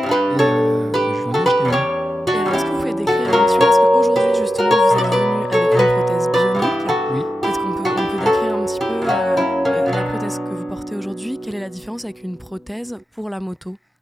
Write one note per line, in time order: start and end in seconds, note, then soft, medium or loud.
0.00 1.64 G2 medium
0.00 0.11 E4 loud
0.06 1.66 G3 medium
0.06 1.67 D4 medium
0.11 0.37 G4 medium
0.11 0.37 B4 loud
0.39 0.89 A4 medium
0.39 0.90 C#5 loud
0.94 1.31 G4 medium
0.94 1.31 B4 loud
1.34 1.46 F#4 medium
1.34 1.45 A4 medium
1.46 1.71 G4 medium
1.46 1.71 B4 loud
1.65 2.45 E2 medium
1.65 2.47 G3 medium
1.70 2.28 C#4 soft
1.70 2.23 G4 medium
1.70 2.24 C#5 loud
2.27 2.50 D4 medium
2.27 2.52 F#4 loud
2.46 3.25 E2 medium
2.46 3.29 G3 medium
2.51 3.30 C#4 medium
2.51 3.04 E4 medium
2.51 3.05 G4 medium
3.07 3.33 F#4 medium
3.07 3.32 A4 loud
3.25 4.88 F#2 medium
3.25 4.90 F#3 medium
3.30 4.91 A#3 medium
3.30 3.59 F#4 medium
3.30 3.59 A#4 loud
3.61 4.12 A#4 medium
3.61 4.13 C#5 loud
4.16 4.54 G4 medium
4.16 4.55 B4 loud
4.58 4.71 F#4 medium
4.58 4.71 A#4 medium
4.71 4.96 A#4 medium
4.71 4.96 C#5 loud
4.90 5.70 B2 medium
4.90 5.73 F#3 soft
4.95 5.75 B3 soft
4.95 5.04 D5 loud
5.04 5.11 E5 medium
5.12 5.50 B4 medium
5.12 5.50 D5 loud
5.52 5.78 A4 medium
5.52 5.78 C#5 medium
5.72 6.55 B2 medium
5.72 6.56 F#3 medium
5.77 6.57 B3 medium
5.77 6.31 F#4 medium
5.77 6.32 B4 loud
6.34 6.60 B4 medium
6.34 6.60 D5 loud
6.55 8.17 G2 medium
6.55 8.18 E3 soft
6.59 8.19 B3 soft
6.59 6.88 G4 medium
6.63 6.87 E4 medium
6.89 7.40 F#4 medium
6.89 7.41 A4 medium
7.43 7.81 E4 medium
7.43 7.82 G4 medium
7.85 7.97 D4 medium
7.85 7.98 F#4 medium
7.97 8.23 E4 medium
7.97 8.23 G4 medium
8.18 9.01 F#2 soft
8.18 9.03 F#3 soft
8.23 9.04 B3 soft
8.23 8.77 F#4 medium
8.23 8.78 A4 medium
8.81 9.06 E4 medium
8.81 9.07 G4 medium
9.02 9.87 F#2 medium
9.02 9.87 F#3 soft
9.06 9.64 A#3 soft
9.06 9.35 C#4 medium
9.06 9.35 F#4 medium
9.37 9.63 C#4 medium
9.37 9.63 E4 medium
9.65 9.91 A#3 medium
9.65 9.92 C#4 medium
9.86 13.05 B2 soft
9.86 13.05 F#3 soft
9.93 12.46 B3 medium
9.93 12.45 D4 medium